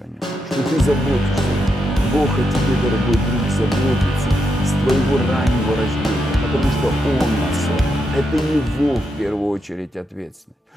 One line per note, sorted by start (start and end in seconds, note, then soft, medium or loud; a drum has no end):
0.22 snare medium
0.51 snare medium
0.66 snare medium
0.78 1.04 G1 medium
0.78 1.94 G2 medium
0.78 1.35 D3 medium
0.78 1.10 G3 loud
0.78 1.09 B3 medium
0.78 1.08 D4 loud
0.78 kick loud
0.78 open hi-hat medium
1.08 1.32 G1 medium
1.08 1.36 D3 medium
1.08 1.37 G3 medium
1.08 1.38 B3 medium
1.08 1.39 D4 medium
1.36 1.62 G1 medium
1.36 2.53 G2 medium
1.36 1.94 D3 medium
1.36 1.68 G3 medium
1.36 1.67 B3 medium
1.36 1.65 D4 medium
1.36 snare loud
1.36 open hi-hat medium
1.65 1.92 G1 medium
1.65 1.95 G3 medium
1.65 1.96 B3 medium
1.65 1.97 D4 medium
1.65 kick medium
1.94 2.20 G1 medium
1.94 2.54 G2 medium
1.94 2.53 D3 medium
1.94 2.27 G3 medium
1.94 2.26 B3 medium
1.94 2.25 D4 loud
1.94 kick medium
1.94 open hi-hat medium
2.24 2.50 G1 medium
2.24 2.54 D3 medium
2.24 2.55 G3 medium
2.24 2.55 B3 medium
2.24 2.58 D4 medium
2.28 2.54 G3 medium
2.54 2.79 G1 medium
2.54 3.12 G2 medium
2.54 3.12 D3 medium
2.54 2.85 G3 medium
2.54 2.84 B3 medium
2.54 2.83 D4 medium
2.54 snare loud
2.54 open hi-hat medium
2.83 3.08 B1 medium
2.83 3.13 D3 medium
2.83 3.13 G3 medium
2.83 3.14 B3 medium
2.83 3.15 D4 medium
3.13 3.38 G1 medium
3.13 3.71 G2 medium
3.13 3.70 D3 medium
3.13 3.44 G3 loud
3.13 3.42 B3 loud
3.13 3.41 D4 medium
3.13 kick loud
3.13 open hi-hat medium
3.42 3.67 G1 medium
3.42 3.72 D3 medium
3.42 3.71 G3 medium
3.42 3.72 B3 medium
3.42 3.74 D4 medium
3.71 3.96 G1 medium
3.71 4.86 G2 medium
3.71 4.29 D3 medium
3.71 4.02 G3 medium
3.71 4.00 B3 medium
3.71 3.99 D4 medium
3.71 snare loud
3.71 open hi-hat medium
4.00 4.25 G1 medium
4.00 4.30 G3 medium
4.00 4.30 B3 medium
4.00 4.32 D4 medium
4.00 kick medium
4.29 4.54 G1 medium
4.29 4.88 G2 medium
4.29 4.86 D3 loud
4.29 4.61 G3 medium
4.29 4.60 B3 loud
4.29 4.58 D4 loud
4.29 kick medium
4.29 open hi-hat medium
4.59 4.84 G1 medium
4.59 4.87 D3 medium
4.59 4.88 G3 medium
4.59 4.89 B3 medium
4.59 4.90 D4 medium
4.87 5.13 G1 medium
4.87 5.44 G2 medium
4.87 5.44 D3 medium
4.87 5.19 G3 medium
4.87 5.17 B3 medium
4.87 5.17 D4 medium
4.87 snare loud
4.87 open hi-hat soft
5.16 5.41 E2 medium
5.16 5.43 D3 medium
5.16 5.44 G3 medium
5.16 5.45 B3 medium
5.16 5.49 D4 medium
5.20 5.46 G3 medium
5.46 5.71 D2 medium
5.46 6.04 D3 medium
5.46 5.78 F3 loud
5.46 5.77 A3 loud
5.46 5.75 D4 loud
5.46 kick loud
5.46 open hi-hat medium
5.75 5.99 D2 medium
5.75 6.05 F3 medium
5.75 6.06 A3 medium
5.75 6.07 D4 medium
6.04 6.29 D2 medium
6.04 6.61 D3 medium
6.04 6.36 F3 medium
6.04 6.34 A3 medium
6.04 6.32 D4 medium
6.04 snare loud
6.04 open hi-hat medium
6.33 6.58 D2 medium
6.33 6.63 F3 medium
6.33 6.64 A3 medium
6.33 6.64 D4 medium
6.33 kick medium
6.62 6.87 D2 medium
6.62 7.19 D3 medium
6.62 6.94 F3 medium
6.62 6.92 A3 loud
6.62 6.90 D4 loud
6.62 kick medium
6.62 open hi-hat medium
6.90 7.15 D2 medium
6.90 7.20 F3 medium
6.90 7.21 A3 medium
6.90 7.22 D4 medium
7.19 7.45 D2 medium
7.19 7.77 D3 medium
7.19 7.51 F3 medium
7.19 7.50 A3 medium
7.19 7.48 D4 medium
7.19 snare loud
7.19 open hi-hat medium
7.48 7.74 F2 medium
7.48 7.78 F3 medium
7.48 7.79 A3 medium
7.48 7.80 D4 medium
7.78 8.03 D2 medium
7.78 8.35 D3 medium
7.78 8.09 F3 medium
7.78 8.08 A3 medium
7.78 8.05 D4 loud
7.78 kick loud
7.78 open hi-hat medium
8.07 8.32 D2 medium
8.07 8.36 F3 medium
8.07 8.37 A3 medium
8.07 8.38 D4 medium
8.36 8.61 D2 medium
8.36 8.93 D3 medium
8.36 8.68 F3 medium
8.36 8.66 A3 medium
8.36 8.64 D4 medium
8.36 snare loud
8.36 open hi-hat medium
8.66 8.91 D2 medium
8.66 8.94 F3 medium
8.66 8.95 A3 medium
8.66 8.96 D4 medium
8.66 kick medium
8.94 9.20 D2 medium
8.94 9.51 D3 medium
8.94 9.26 F3 medium
8.94 9.25 A3 loud
8.94 9.22 D4 medium
8.94 kick medium
8.94 open hi-hat medium
9.24 9.49 D2 medium
9.24 9.53 F3 medium
9.24 9.53 A3 medium
9.24 9.54 D4 medium
9.53 9.78 D2 medium
9.53 10.06 D3 medium
9.53 9.83 F3 medium
9.53 9.82 A3 medium
9.53 9.80 D4 medium
9.53 snare medium
9.70 high tom medium
9.81 10.06 F2 medium
9.81 10.06 F3 medium
9.81 10.06 A3 medium
9.81 10.06 D4 medium
9.81 mid tom medium
9.97 floor tom medium